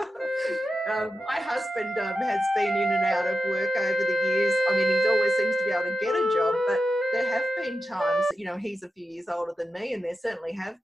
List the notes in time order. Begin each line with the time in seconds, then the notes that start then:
0.20 C5
0.69 E5
1.19 F5
2.16 G5
2.64 F5
3.12 C5
6.06 A4
6.54 B4
7.01 C5
8.00 D5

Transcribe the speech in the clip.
um, my husband um, has been in and out of work over the years. I mean, he's always seems to be able to get a job, but there have been times, you know, he's a few years older than me, and there certainly have